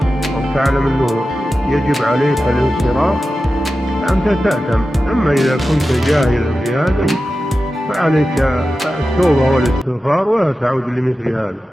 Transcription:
0.00 0.57 G1 medium
0.00 1.33 D3 medium
0.00 2.74 F3 medium
0.00 2.75 A3 medium
0.00 2.76 C4 medium
0.00 1.28 C4 medium
0.00 2.77 D4 medium
0.00 6.19 D4 medium
0.00 2.78 E4 medium
0.00 0.22 F4 medium
0.00 5.76 A4 medium
0.00 5.76 D5 medium
0.00 0.68 G5 loud
0.00 5.76 C6 medium
0.00 kick medium
0.23 0.64 F4 medium
0.23 clap loud
0.23 closed hi-hat medium
0.44 0.86 A4 medium
0.66 1.03 A1 medium
0.66 1.50 F4 medium
0.66 0.89 B5 loud
0.66 kick medium
0.66 closed hi-hat medium
0.87 2.14 A4 medium
0.87 5.37 A5 loud
1.08 closed hi-hat medium
1.30 1.39 C2 soft
1.30 1.71 C4 medium
1.51 1.88 C2 medium
1.51 1.93 F4 medium
1.51 kick loud
1.51 closed hi-hat medium
1.72 3.00 C4 medium
1.94 2.36 F4 medium
1.94 clap loud
1.94 closed hi-hat medium
2.15 2.57 A4 medium
2.37 2.74 C#2 loud
2.37 3.22 F4 medium
2.37 closed hi-hat medium
2.58 3.86 A4 medium
2.76 4.51 D3 medium
2.76 5.31 F3 medium
2.76 5.32 A3 medium
2.76 5.33 C4 medium
2.76 kick loud
2.76 closed hi-hat medium
2.80 3.17 D2 loud
2.80 5.34 D4 medium
2.80 5.35 E4 medium
3.01 3.43 C4 medium
3.23 3.65 F4 medium
3.23 closed hi-hat medium
3.44 3.99 C2 loud
3.44 4.72 C4 medium
3.44 kick medium
3.65 4.07 F4 medium
3.65 clap loud
3.65 closed hi-hat medium
3.87 4.29 A4 medium
4.08 4.45 B1 loud
4.08 4.93 F4 medium
4.08 kick medium
4.08 closed hi-hat medium
4.30 5.57 A4 medium
4.51 6.26 D3 medium
4.51 closed hi-hat medium
4.72 4.81 C2 soft
4.72 5.15 C4 medium
4.72 kick medium
4.94 5.31 C2 medium
4.94 5.36 F4 medium
4.94 kick loud
4.94 closed hi-hat medium
5.16 5.89 C4 medium
5.35 5.79 F3 medium
5.35 5.80 A3 medium
5.35 5.80 C4 medium
5.35 5.80 D4 medium
5.35 5.89 F4 medium
5.35 5.81 F4 medium
5.35 snare medium
5.35 closed hi-hat medium
5.58 5.77 C2 medium
5.58 5.89 A4 medium
5.58 snare medium
5.80 6.17 E2 loud
5.80 6.23 E3 medium
5.80 6.22 G4 medium
5.80 6.22 E5 medium
5.80 6.22 B5 medium
5.80 snare medium
5.80 closed hi-hat soft
5.80 open hi-hat medium
5.94 closed hi-hat medium
6.02 7.08 G4 medium
6.02 snare medium
6.09 closed hi-hat medium
6.19 6.60 E2 loud
6.19 9.60 D3 medium
6.19 7.94 E3 medium
6.19 9.61 G3 medium
6.19 9.62 B3 medium
6.19 kick loud
6.19 closed hi-hat medium
6.23 9.81 D4 medium
6.23 9.63 D4 medium
6.23 9.81 G4 medium
6.23 9.64 G4 medium
6.23 9.81 D5 medium
6.23 9.81 B5 medium
6.44 6.87 D4 medium
6.66 7.50 B3 medium
6.66 closed hi-hat medium
6.87 7.06 F2 medium
6.87 7.30 D4 medium
6.87 kick medium
7.08 8.79 G4 medium
7.08 7.69 B5 loud
7.08 clap loud
7.08 closed hi-hat medium
7.30 7.73 D4 medium
7.51 8.36 B3 medium
7.51 kick loud
7.51 closed hi-hat medium
7.73 8.15 D4 medium
7.73 7.93 A5 loud
7.94 8.55 G5 loud
7.94 closed hi-hat medium
8.16 8.24 E2 soft
8.16 8.58 D4 medium
8.37 8.74 E2 medium
8.37 9.22 B3 medium
8.37 kick loud
8.37 closed hi-hat medium
8.58 9.01 D4 medium
8.58 9.19 F5 loud
8.80 9.81 G4 medium
8.80 clap loud
8.80 closed hi-hat medium
9.01 9.20 D2 loud
9.01 9.44 D4 medium
9.23 9.60 D#2 medium
9.23 9.81 B3 medium
9.23 9.32 G5 medium
9.23 closed hi-hat medium
9.44 9.81 D4 medium
9.60 9.81 E3 medium
9.60 9.68 A#5 medium
9.64 9.81 E2 loud
9.64 9.81 E3 medium
9.64 9.81 G3 medium
9.64 9.81 B3 medium
9.64 9.81 D4 medium
9.64 9.81 B5 loud
9.64 kick loud
9.64 closed hi-hat medium
9.69 9.74 F4 medium
9.76 9.81 G4 medium

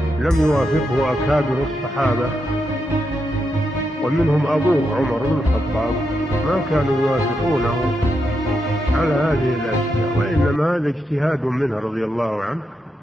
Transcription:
0.10 0.31 F3 soft
0.31 0.39 G#1 soft
0.31 0.51 D#4 soft
0.31 0.52 D#4 soft
0.31 1.56 G#4 medium
0.31 5.42 D#5 soft
0.31 taiko soft
0.31 triangle soft
0.52 0.60 G#1 soft
0.52 0.62 D#4 soft
0.52 0.61 C#5 soft
0.74 0.82 G#1 soft
0.74 0.82 C#4 soft
0.74 0.82 D#4 soft
0.74 0.83 D#4 soft
0.74 0.82 G#4 soft
0.96 1.04 G#1 soft
0.96 1.05 D#4 soft
0.96 1.05 C#5 soft
1.17 1.26 G#1 soft
1.17 1.37 D#4 soft
1.17 1.38 D#4 soft
1.28 taiko soft
1.38 1.46 C#4 soft
1.38 1.46 D#4 soft
1.60 1.69 G#1 soft
1.60 1.69 D#4 soft
1.60 2.25 F4 medium
1.60 1.69 G#4 soft
2.03 2.11 G#1 soft
2.03 2.11 C#4 soft
2.03 2.23 D#4 soft
2.03 2.11 D#4 soft
2.03 2.23 D#4 soft
2.24 2.32 G#1 soft
2.24 2.33 D#4 soft
2.24 2.89 D#4 soft
2.24 2.33 C#5 soft
2.46 2.54 G#1 soft
2.46 2.54 D#4 soft
2.46 2.54 G#4 soft
2.67 2.75 G#1 soft
2.67 2.75 C#4 soft
2.67 2.76 D#4 soft
2.67 2.75 D#4 soft
2.67 2.75 C#5 soft
2.89 2.97 G#1 medium
2.89 3.52 C#4 medium
2.89 3.09 D#4 soft
3.10 3.18 G#1 soft
3.10 3.18 D#4 soft
3.10 3.19 C#5 soft
3.31 3.40 G#1 soft
3.31 3.40 C#4 soft
3.31 3.39 D#4 soft
3.31 3.40 D#4 soft
3.31 3.41 G#4 soft
3.53 3.62 G#1 soft
3.53 3.61 D#4 soft
3.53 4.18 D#4 medium
3.53 3.62 C#5 soft
3.74 3.83 G#1 soft
3.74 3.94 D#4 soft
3.74 3.95 D#4 soft
3.96 4.04 C#4 soft
3.96 4.04 D#4 soft
4.17 4.26 G#1 soft
4.17 5.46 C#4 medium
4.17 4.25 D#4 soft
4.17 4.26 G#4 soft
4.60 4.68 G#1 soft
4.60 4.68 C#4 soft
4.60 4.80 D#4 soft
4.60 4.68 D#4 soft
4.60 4.80 D#4 soft
4.82 4.90 G#1 soft
4.82 4.90 D#4 soft
4.82 4.91 C#5 soft
5.03 5.11 G#1 soft
5.03 5.11 D#4 soft
5.03 5.11 G#4 soft
5.24 5.32 G#1 soft
5.24 5.31 C#4 soft
5.24 5.32 D#4 soft
5.24 5.33 D#4 soft
5.24 5.32 C#5 soft
5.45 5.54 G#1 medium
5.45 5.66 C4 medium
5.45 6.72 D#4 medium
5.45 5.65 F4 medium
5.45 10.55 F5 soft
5.45 taiko medium
5.67 5.75 G#1 soft
5.67 5.76 C4 soft
5.67 5.76 C5 soft
5.88 5.97 G#1 soft
5.88 5.97 C4 soft
5.88 5.96 C4 medium
5.88 5.96 F4 soft
5.88 5.96 G#4 soft
6.10 6.18 G#1 soft
6.10 6.19 C4 soft
6.10 6.18 C5 soft
6.30 6.39 G#1 medium
6.30 6.51 C4 medium
6.30 6.51 F4 medium
6.30 taiko medium
6.53 6.61 C4 soft
6.53 6.61 F4 soft
6.74 6.83 G#1 soft
6.74 6.83 C4 soft
6.74 6.82 G#4 soft
6.74 7.39 G#4 medium
7.17 7.26 G#1 medium
7.17 7.37 C4 medium
7.17 7.26 C4 soft
7.17 7.38 F4 medium
7.17 7.26 F4 soft
7.38 7.47 G#1 soft
7.38 7.46 C4 soft
7.38 8.03 F4 medium
7.38 7.47 C5 soft
7.59 7.69 G#1 soft
7.59 7.67 C4 soft
7.59 7.69 G#4 soft
7.82 7.90 G#1 soft
7.82 7.89 C4 medium
7.82 7.90 C4 soft
7.82 7.89 F4 medium
7.82 7.90 C5 soft
8.02 8.11 G#1 medium
8.02 8.22 C4 medium
8.02 9.30 D#4 medium
8.02 8.22 F4 medium
8.02 taiko medium
8.24 8.33 G#1 soft
8.24 8.32 C4 soft
8.24 8.32 C5 soft
8.45 8.54 G#1 medium
8.45 8.53 C4 soft
8.45 8.53 C4 medium
8.45 8.53 F4 medium
8.45 8.53 G#4 soft
8.66 8.75 G#1 soft
8.66 8.74 C4 soft
8.66 8.75 C5 soft
8.87 8.95 G#1 medium
8.87 9.08 C4 medium
8.87 9.07 F4 medium
8.87 taiko medium
9.08 9.16 C4 medium
9.08 9.16 F4 medium
9.30 9.39 G#1 soft
9.30 9.38 C4 soft
9.30 10.56 F4 medium
9.30 9.38 G#4 soft
9.72 9.81 G#1 medium
9.72 9.79 C4 soft
9.72 9.93 C4 medium
9.72 9.80 F4 soft
9.72 9.92 F4 medium
9.94 10.02 G#1 medium
9.94 10.02 C4 soft
9.94 10.02 C5 medium
9.94 taiko low-mid medium
10.15 10.23 G#1 soft
10.15 10.23 C4 soft
10.15 10.23 G#4 soft
10.15 taiko low-mid medium
10.36 10.44 G#1 medium
10.36 10.44 C4 medium
10.36 10.45 C4 medium
10.36 10.43 F4 medium
10.36 10.44 C5 soft
10.36 taiko low medium

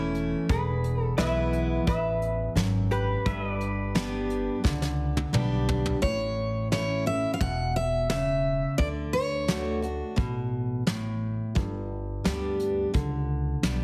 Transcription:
0.00 0.33 E1 medium
0.00 0.43 E2 medium
0.00 0.46 E3 medium
0.00 0.46 A3 medium
0.00 0.47 C#4 medium
0.00 0.47 E4 medium
0.15 closed hi-hat medium
0.49 1.10 E1 loud
0.49 1.15 G#4 medium
0.49 1.03 B4 medium
0.49 kick loud
0.49 closed hi-hat medium
0.84 closed hi-hat medium
1.03 1.18 A4 medium
1.18 1.77 B1 medium
1.18 1.84 E3 medium
1.18 1.84 G#3 medium
1.18 1.85 B3 loud
1.18 1.85 E4 loud
1.18 3.24 B4 medium
1.18 1.84 B4 medium
1.18 1.86 E5 loud
1.18 3.24 E5 medium
1.18 snare loud
1.18 closed hi-hat medium
1.53 closed hi-hat medium
1.87 2.46 A1 medium
1.87 2.53 E2 medium
1.87 2.53 B4 medium
1.87 2.52 E5 medium
1.87 kick loud
1.87 closed hi-hat medium
2.22 closed hi-hat medium
2.55 3.15 G#1 medium
2.55 3.22 F#2 medium
2.55 snare loud
2.55 closed hi-hat medium
2.91 5.29 G4 medium
2.91 5.29 B4 loud
2.91 closed hi-hat medium
3.26 4.47 G1 medium
3.26 4.57 G2 medium
3.26 5.99 B4 medium
3.26 3.52 E5 medium
3.26 kick loud
3.26 closed hi-hat medium
3.52 6.00 D5 medium
3.61 closed hi-hat medium
3.95 4.60 G3 medium
3.95 4.61 B3 loud
3.95 4.61 D4 medium
3.95 4.61 G4 medium
3.95 snare loud
3.95 closed hi-hat medium
4.30 closed hi-hat medium
4.64 5.23 C#2 medium
4.64 5.95 D3 medium
4.64 kick loud
4.64 snare medium
4.82 snare medium
5.17 high tom medium
5.33 5.92 B1 medium
5.33 5.99 G3 medium
5.33 5.99 B3 medium
5.33 5.99 D4 medium
5.33 5.99 G4 medium
5.33 mid tom medium
5.69 floor tom medium
5.86 floor tom medium
6.02 7.24 A1 medium
6.02 7.33 A2 medium
6.02 6.67 C#5 medium
6.02 kick medium
6.02 closed hi-hat soft
6.72 7.05 E3 medium
6.72 7.05 A3 medium
6.72 7.05 C#4 medium
6.72 7.05 E4 medium
6.72 7.04 C#5 medium
6.72 snare medium
6.72 closed hi-hat medium
7.06 7.40 C#4 soft
7.06 7.39 E4 medium
7.06 7.33 E5 medium
7.06 closed hi-hat medium
7.34 7.41 F5 medium
7.40 8.62 E1 medium
7.40 8.07 B2 medium
7.40 7.73 F#5 loud
7.40 kick loud
7.40 closed hi-hat medium
7.76 8.09 E5 medium
8.10 8.75 C#3 medium
8.10 8.75 E5 medium
8.10 snare loud
8.10 closed hi-hat medium
8.78 10.00 D2 medium
8.78 9.47 D3 medium
8.78 8.87 D5 medium
8.78 kick loud
8.78 closed hi-hat medium
9.13 9.79 C#5 medium
9.48 9.81 D3 medium
9.48 9.81 A3 medium
9.48 9.82 D4 medium
9.48 9.81 F#4 medium
9.48 snare medium
9.48 closed hi-hat medium
9.82 10.17 D4 soft
9.82 10.16 F#4 medium
9.82 closed hi-hat medium
10.16 11.39 A1 medium
10.16 10.83 B2 medium
10.16 kick loud
10.16 closed hi-hat medium
10.87 11.52 A2 medium
10.87 snare loud
10.87 closed hi-hat medium
11.55 12.17 G1 medium
11.55 12.87 G2 medium
11.55 kick loud
11.55 closed hi-hat medium
12.24 12.84 D2 medium
12.24 12.90 G3 medium
12.24 12.91 B3 medium
12.24 12.91 D4 medium
12.24 12.91 G4 medium
12.24 snare loud
12.24 closed hi-hat medium
12.60 closed hi-hat medium
12.94 13.53 C#2 medium
12.94 13.83 D3 medium
12.94 kick loud
12.94 closed hi-hat medium
13.63 13.83 B1 medium
13.63 13.83 G3 medium
13.63 13.83 B3 medium
13.63 13.83 D4 medium
13.63 13.83 G4 medium
13.63 snare loud
13.63 closed hi-hat medium

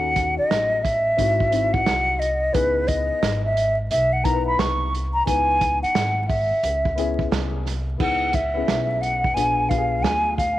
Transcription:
0.00 0.35 D#2 loud
0.00 0.77 C#4 medium
0.00 0.77 D#4 medium
0.00 0.78 F#4 medium
0.00 0.79 A4 medium
0.00 0.38 F#5 loud
0.16 kick medium
0.16 closed hi-hat medium
0.38 0.84 D#5 loud
0.38 muted upright bass stroke soft
0.50 1.15 A1 medium
0.50 snare loud
0.50 closed hi-hat medium
0.83 1.75 E5 loud
0.83 kick medium
0.83 closed hi-hat medium
1.17 1.83 G#1 loud
1.17 1.47 C4 medium
1.17 1.47 D#4 medium
1.17 1.48 E4 medium
1.17 1.48 F#4 medium
1.17 kick medium
1.17 closed hi-hat medium
1.40 kick medium
1.51 2.22 C4 medium
1.51 2.22 D#4 medium
1.51 2.23 E4 medium
1.51 2.24 F#4 medium
1.51 closed hi-hat medium
1.73 2.21 F#5 loud
1.73 kick loud
1.86 2.52 C2 medium
1.86 snare loud
1.86 closed hi-hat medium
2.19 2.55 D#5 medium
2.19 closed hi-hat medium
2.52 3.08 C#2 loud
2.52 3.49 B3 medium
2.52 3.50 D#4 medium
2.52 3.50 E4 medium
2.52 3.51 G#4 medium
2.52 2.89 B4 loud
2.52 kick loud
2.52 closed hi-hat medium
2.88 3.44 D#5 loud
2.88 kick medium
2.88 closed hi-hat medium
3.11 muted upright bass stroke soft
3.22 3.87 G#1 medium
3.22 snare loud
3.22 closed hi-hat medium
3.45 3.77 E5 medium
3.57 closed hi-hat medium
3.91 4.56 B1 loud
3.91 4.14 E5 loud
3.91 closed hi-hat medium
4.13 4.26 F#5 medium
4.23 4.95 B3 medium
4.23 4.95 D#4 medium
4.23 4.96 E4 medium
4.23 4.34 A#4 medium
4.23 4.46 A#5 medium
4.23 kick medium
4.23 closed hi-hat medium
4.33 4.99 B4 medium
4.47 4.61 B5 loud
4.59 5.24 C2 medium
4.59 4.93 C#6 medium
4.59 snare loud
4.59 closed hi-hat medium
4.95 closed hi-hat medium
5.14 5.26 A#5 medium
5.25 5.80 C#2 medium
5.25 6.22 B3 medium
5.25 6.22 D#4 medium
5.25 6.23 E4 medium
5.25 6.24 B4 medium
5.25 5.79 G#5 loud
5.25 kick loud
5.25 closed hi-hat medium
5.61 kick loud
5.61 closed hi-hat medium
5.83 6.26 F#5 medium
5.83 muted upright bass stroke medium
5.83 closed hi-hat medium
5.95 6.48 G#1 medium
5.95 snare loud
5.95 closed hi-hat medium
6.28 7.27 E5 medium
6.28 kick loud
6.28 open hi-hat medium
6.51 muted upright bass stroke medium
6.63 7.28 C#2 loud
6.63 closed hi-hat loud
6.85 kick medium
6.95 7.67 B3 medium
6.95 7.68 C#4 medium
6.95 7.68 E4 medium
6.95 7.69 G#4 medium
6.95 closed hi-hat medium
7.19 kick medium
7.31 7.96 C2 medium
7.31 snare loud
7.31 closed hi-hat medium
7.66 snare soft
7.66 closed hi-hat medium
7.98 8.65 C#2 medium
7.98 8.34 B3 medium
7.98 8.35 D#4 medium
7.98 8.35 E4 medium
7.98 8.36 G#4 medium
7.98 8.36 F#5 medium
7.98 kick loud
7.98 crash medium
8.33 9.03 E5 medium
8.33 kick medium
8.33 closed hi-hat medium
8.54 9.33 B3 medium
8.54 9.33 C#4 medium
8.54 9.34 E4 medium
8.54 9.34 G#4 medium
8.68 9.33 B1 medium
8.68 snare loud
8.68 closed hi-hat medium
9.01 9.36 F#5 loud
9.01 closed hi-hat medium
9.24 kick medium
9.34 10.04 A#1 loud
9.34 9.65 B3 medium
9.34 9.65 D4 medium
9.34 9.66 F4 medium
9.34 9.66 G#4 medium
9.34 9.71 G#5 loud
9.34 closed hi-hat loud
9.68 10.40 B3 medium
9.68 10.40 D4 medium
9.68 10.41 F4 medium
9.68 9.79 G4 medium
9.68 10.04 F5 medium
9.68 kick medium
9.68 closed hi-hat medium
9.78 10.44 G#4 medium
10.03 10.59 D2 medium
10.03 10.37 G#5 loud
10.03 snare medium
10.03 closed hi-hat medium
10.37 10.59 F5 medium
10.37 kick medium
10.37 closed hi-hat medium

